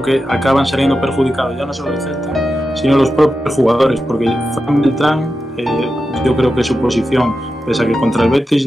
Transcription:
Already playing: A#1 F3 D4 A#4 F5 A5 A#5
0.29 F2 G5
0.82 F3 D4 A#4 F5
1.86 F3 D4 A#4 D5
2.31 D#2 D#5
2.86 D#3 D4 G4
3.81 D#3 D4 G4
4.26 A#2 G5
4.74 D#3 D4 G4
5.66 D#3 D4 G4 A5
6.14 D#2 G5
6.67 D#3 C4 G4
7.20 C6
7.72 D#3 C4 G4
7.94 A#5
8.18 F2 A5

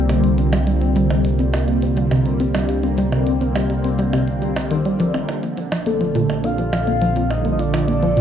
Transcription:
Already playing: C2 D3 G3 A#3 C4 F4
0.09 C3, closed hi-hat, percussion blips
0.24 closed hi-hat
0.38 C4, closed hi-hat
0.53 G3, closed hi-hat, percussion blips
0.67 G3, closed hi-hat
0.82 C4, closed hi-hat
0.96 G3, closed hi-hat
1.10 C3, closed hi-hat, percussion blips
1.25 closed hi-hat
1.39 C4, closed hi-hat
1.54 G3, closed hi-hat, percussion blips
1.68 G3, closed hi-hat
1.82 C4, closed hi-hat
1.97 G3, closed hi-hat
2.11 C3, closed hi-hat, percussion blips
2.26 closed hi-hat
2.40 C4, closed hi-hat
2.55 G3, closed hi-hat, percussion blips
2.69 G3, closed hi-hat
2.83 C4, closed hi-hat
2.98 G3, closed hi-hat
3.12 C3, closed hi-hat, percussion blips
3.27 closed hi-hat
3.41 C4, closed hi-hat
3.56 G3, closed hi-hat, percussion blips
3.70 G3, closed hi-hat
3.84 C4, closed hi-hat
3.99 G3, closed hi-hat
4.13 C3, closed hi-hat, percussion blips
4.28 closed hi-hat
4.42 G3, closed hi-hat
4.56 C4, closed hi-hat, percussion blips
4.71 D#3, closed hi-hat
4.85 G3, closed hi-hat
5.00 F3, closed hi-hat
5.14 C4, closed hi-hat, percussion blips
5.29 A#1 D3, closed hi-hat, percussion blips
5.43 A#3 C4, closed hi-hat
5.57 F3, closed hi-hat
5.67 G3
5.72 F3, closed hi-hat, percussion blips
5.86 A#3 A4, closed hi-hat
6.01 F3, closed hi-hat
6.14 A#2 A4, closed hi-hat
6.30 closed hi-hat, percussion blips
6.44 A#3 F5, closed hi-hat
6.58 F3, closed hi-hat
6.73 F3 F5, closed hi-hat, percussion blips
6.87 A#3, closed hi-hat
7.02 F3, closed hi-hat
7.16 A#2, closed hi-hat
7.28 F4 D#5, closed hi-hat, percussion blips
7.45 A#3, closed hi-hat
7.52 D#5
7.59 F3 D5, closed hi-hat
7.74 F3, closed hi-hat, percussion blips
7.88 A#3, closed hi-hat
8.03 F3, closed hi-hat
8.17 A#2, closed hi-hat

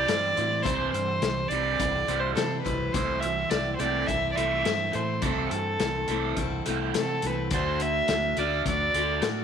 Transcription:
Already playing: E3 D5
0.08 G2 C3 E3 G3 C4 E4 C5, snare, closed hi-hat
0.36 A2 C3 E3 G3 C4 E4 C5, closed hi-hat
0.63 C2 C3 E3 G3 C4 E4 C5, kick, closed hi-hat
0.91 G2 C5, closed hi-hat
0.95 C3 E3
1.22 C2 C3 E3, snare, closed hi-hat
1.49 C2 C3 E3 C4 E4 C5 D5, closed hi-hat
1.53 G3
1.78 C2 C3 E3 G3 C4 E4 C5, kick, closed hi-hat
2.07 C2 C3 E3 G3 C4 E4 C5, closed hi-hat
2.20 C5
2.34 C3 E3 G3 C4 E4 A4 C5, snare, closed hi-hat
2.62 C2 C3 E4 B4 C5
2.66 E3 G3 C4, kick, closed hi-hat
2.92 C2 C3 E3 A3 C4 E4 A4 C5, kick, closed hi-hat
3.20 C3 E3 E5, closed hi-hat
3.50 C2 C3 E3 D5, snare, closed hi-hat
3.75 A4 C5
3.80 C2 C3 E3 A3 C4 E4 D5, closed hi-hat
4.06 C2 C3 E3 A3 C4 E4 A4 E5, kick, closed hi-hat
4.32 C3 E3 D5 E5
4.36 C2 A3 C4 E4 A4, closed hi-hat
4.64 G2 C3 E3 A3 C4 E4, snare, closed hi-hat
4.68 A4
4.92 A2 C3 E3 A3 C4 E4 A4 C5, closed hi-hat
5.22 C2 C3 E3 A3 C4 E4 A4, kick, closed hi-hat
5.50 G2 C3 E3 A4, closed hi-hat
5.80 C2 C3 E3, snare, closed hi-hat
6.08 C2 C3 E3 A3 E4 A4, closed hi-hat
6.12 A3 C4
6.36 C2 C3 E3 A3 C4, kick, closed hi-hat
6.40 E4 A4
6.65 C2 C3 E3 A3 C4 E4 A4, closed hi-hat
6.94 C3 E3 A3 C4 E4 A4, snare, closed hi-hat
7.22 C2 C3 E3 C4 E4 A4, closed hi-hat
7.26 A3 B4
7.51 D2 D3 A3 D4 F#4 A4 C5, kick, closed hi-hat
7.80 D3 A3 E5, closed hi-hat
8.08 D2 D3 A3, snare, closed hi-hat
8.37 D2 D3 A3 D4 F#4 A4 D5, closed hi-hat
8.65 D2 D3 A3 D4 F#4 A4 D5, kick, closed hi-hat
8.94 D2 D3 A3 D4 F#4 A4, closed hi-hat
8.98 D4
9.21 A2 D3 A3 D4 F#4 A4, snare, closed hi-hat

